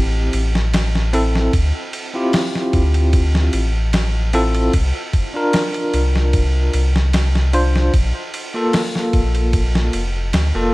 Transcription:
Already playing: A1 C4 E4 G4
0.33 A1, ride
0.55 snare
0.73 snare, ride
0.95 snare
1.13 C4 E4 A4, ride
1.35 snare
1.53 D2, kick, ride
1.93 ride
2.14 C4 E4 F4 G4
2.33 snare, open hi-hat
2.55 snare
2.73 D2, kick, ride
2.94 ride
3.13 kick, ride
3.35 snare
3.53 A1, ride
3.93 snare, ride
4.33 C4 E4 F4 A4, ride
4.55 ride
4.73 C2, kick, ride
5.13 kick, ride
5.34 D4 F4 A#4
5.53 snare, ride
5.74 ride
5.94 C2, ride
6.16 snare
6.33 kick, ride
6.73 C2, ride
6.96 snare
7.13 snare, ride
7.35 snare
7.53 D4 F4 C5, ride
7.76 snare
7.94 A#1, kick, ride
8.34 ride
8.54 A#3 F4 A4
8.73 snare, open hi-hat
8.95 snare
9.13 A#1, kick, ride
9.35 ride
9.53 kick, ride
9.75 snare
9.93 F1, ride
10.33 D2, snare, ride
10.55 F1 A#3 F4 A4

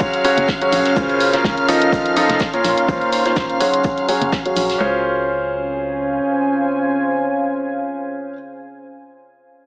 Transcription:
Already playing: F#3 C#4 F#4 G#4 A#4 C#5 F5 C6 F6
0.00 kick, shaker
0.14 closed hi-hat
0.25 F#3 C#4 F#4 G#4 C#5, open hi-hat, shaker
0.31 G#5
0.37 F#1, closed hi-hat
0.48 kick, snare, shaker
0.62 F#3 C#4 F#4 G#4 C#5, closed hi-hat
0.72 A#1, open hi-hat, shaker
0.85 snare, closed hi-hat
0.96 C#2 C#3 C#4 F4 G#4 C5, kick, shaker
1.09 closed hi-hat
1.20 open hi-hat, shaker
1.32 C#3 C#4 F4 G#4 A#4 C6, snare, closed hi-hat
1.40 F5
1.44 C#2, kick, snare, shaker
1.58 closed hi-hat
1.68 F3 D#4 F4 A4 D#5, open hi-hat, shaker
1.82 closed hi-hat
1.92 kick, shaker
2.06 closed hi-hat
2.17 F3 D#4 F4 A4 D#5, open hi-hat, shaker
2.29 F1, snare, closed hi-hat
2.39 kick, snare, shaker
2.54 A#2 C#4 F4 A#4 C#5, closed hi-hat
2.64 A#1 C#4, snare, open hi-hat, shaker
2.78 closed hi-hat
2.88 A#1 A#2 C#4 F4 A#4 C5, kick, shaker
3.01 closed hi-hat
3.08 A#5
3.12 open hi-hat, shaker
3.26 A#2 C#4 F4 A#4 C5, snare, closed hi-hat
3.36 A#1, kick, snare, shaker
3.50 closed hi-hat
3.60 F#3 C#4 F#4 G#4 C#5, open hi-hat, shaker
3.74 closed hi-hat
3.84 kick, shaker
3.98 closed hi-hat
4.08 F#3 C#4 F#4 G#4 C#5, open hi-hat, shaker
4.21 F#1, closed hi-hat
4.32 kick, snare, shaker
4.46 F#3 C#4 F#4 G#4 C#5, closed hi-hat
4.56 A#1, open hi-hat, shaker
4.70 snare, open hi-hat
4.80 C#2 C#4 F4 G#4 C5
4.88 C5
4.96 F5
5.02 G#5

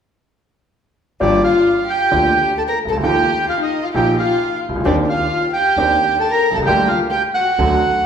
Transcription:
1.20 G1 G2 F3 A#3 D4 G4 D5
1.43 F4 F5
1.87 G4 G5
2.11 D2 D3 F3 A#3 D4 G4
2.57 A4 A5
2.67 A#4 A#5
2.85 C2 A4
2.92 C#2 A5
2.97 D2
3.02 D#2 D#3 F3 A#3 D#4 G4 G5
3.48 F4 F5
3.60 D#4 D#5
3.83 F4 F5
3.94 A#1 A#2 F3 A#3 D#4 G4 G5
4.17 F4 F5
4.69 C2
4.75 C#2
4.80 D2
4.85 D#2 D#3 C4 D4 G4 D5
5.08 F4 F5
5.52 G4 G5
5.77 D#2 D#3 C4 D4 G4
6.18 A4 A5
6.30 A#4 A#5
6.51 B1 A4
6.55 C2 A5
6.62 C#2 G4 G5
6.67 D2 D3 G3 A#3 G4
6.87 F4 F5
7.10 G4 G5
7.34 F#4 F#5
7.58 D2 D3 F#3 A3 F#4

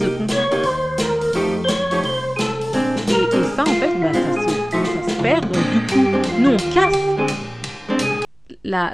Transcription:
Already playing: C2 A#3 D#4 G4
0.28 C#5, snare, closed hi-hat
0.51 C2 A#3 D#4 G4, open hi-hat
0.63 D#2 C5, kick, open hi-hat
0.98 A#4, snare, closed hi-hat
1.21 open hi-hat
1.33 F2 F3 A3 D#4 G4, kick, open hi-hat
1.64 C5, closed hi-hat
1.68 C#5, snare
1.91 F3 A3 D#4 G4, open hi-hat
2.03 C2 C5, kick, open hi-hat
2.36 G#4, snare, closed hi-hat
2.41 A4
2.61 open hi-hat
2.73 A#1 G#3 C4 D4, kick, open hi-hat
2.96 snare
3.07 A#4, snare, closed hi-hat
3.31 G#3 C4 D4, open hi-hat
3.43 F1 G#4, kick, open hi-hat
3.66 F4, snare, ride
3.90 G#1
4.02 A1 E4
4.13 A#1 G#3 C4 D4 F4, kick, open hi-hat
4.36 G#4
4.48 snare, closed hi-hat
4.71 F3 A3 D#4 E4 F#4, open hi-hat
4.84 F1 F4, snare
5.07 snare
5.18 F2, mid tom
5.43 floor tom
5.54 A#2 G#3 C4 D4, kick, crash
5.88 G2 G4, kick, hi-hat pedal, ride
6.13 G#3 C4 D4
6.24 F2, kick, snare, ride
6.29 F4
6.47 kick
6.58 D#2, kick, hi-hat pedal, ride
6.84 G4
6.93 D2, kick, ride
7.17 G#3 C4 D4 G#4
7.28 A#1, kick, hi-hat pedal, ride
7.64 G#1, kick, ride
7.89 G#3 C4 D4
7.99 C2 G#4, kick, hi-hat pedal, ride
8.10 A#1
8.22 G#1, ride

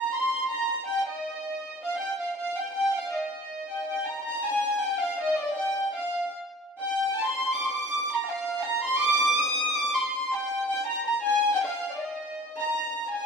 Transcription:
Already playing: A#5
0.12 C6
0.48 A#5
0.87 G5
1.07 D#5
1.84 F5
1.98 G5
2.20 F5
2.36 F5
2.57 G5
2.73 G5
2.94 F5
3.10 D#5
3.68 G5
3.85 G5
4.05 A#5
4.22 A#5
4.44 G#5
4.81 G5
4.99 F5
5.20 D#5
5.35 D5
5.56 G5
5.94 F5
6.81 G5
7.17 A5
7.26 C6
7.54 D6
7.64 C6
7.72 D6
8.13 A#5
8.28 F5
8.62 A#5
8.84 C6
8.99 D6
9.37 D#6
9.74 D6
9.95 C6
10.33 G5
10.69 G5
10.87 A#5
11.07 A#5
11.24 G#5
11.54 G5
11.65 F5
11.93 D5
11.99 D#5
12.60 A#5
13.12 G#5

